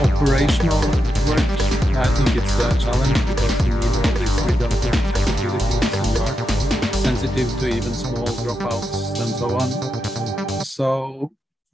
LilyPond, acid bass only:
\new Staff \with { instrumentName = "Acid bass" } { \clef bass \time 4/4 \key g \minor \tempo 4 = 135 g,8 bes,8 f,16 g,8 g16 c16 bes,16 aes,16 bes,16 g,16 g16 g,16 g16 | g,8 bes,8 f,16 g,8 g16 c16 bes,16 aes,16 bes,16 g,16 g16 g,16 g16 | g,8 bes,8 f,16 g,8 g16 c16 bes,16 aes,16 bes,16 g,16 g16 g,16 g16 | g,8 bes,8 f,16 g,8 g16 c16 bes,16 aes,16 d16 g,,16 g,16 g16 d16 |
g,8 bes,8 f,16 g,8 g16 c16 bes,16 aes,16 bes,16 g,16 g16 g,16 g16 | g,8 bes,8 f,16 g,8 g16 c16 bes,16 aes,16 bes,16 g,16 g16 g,16 g16 | }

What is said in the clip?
operational work, I think it's a challenge because you need all these redundant capabilities and you are sensitive to even small dropouts and so on. So